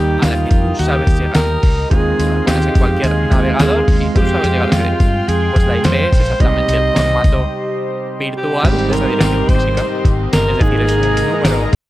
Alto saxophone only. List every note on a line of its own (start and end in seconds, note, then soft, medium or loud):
0.00 0.24 G4 medium
0.23 0.78 F4 medium
0.79 1.31 G4 medium
1.35 1.88 A#4 loud
1.91 2.44 G#4 medium
2.47 3.05 G4 medium
3.04 3.59 G#4 loud
3.60 3.99 G#4 medium
4.16 4.73 G4 loud
4.72 5.30 F4 medium
5.29 5.86 G#4 loud
5.85 6.42 C5 loud
6.41 8.09 D#5 loud
8.37 8.93 G4 medium
8.92 9.50 A#4 loud
9.49 10.05 C5 loud
10.33 10.62 A#4 loud
10.61 11.73 G#4 loud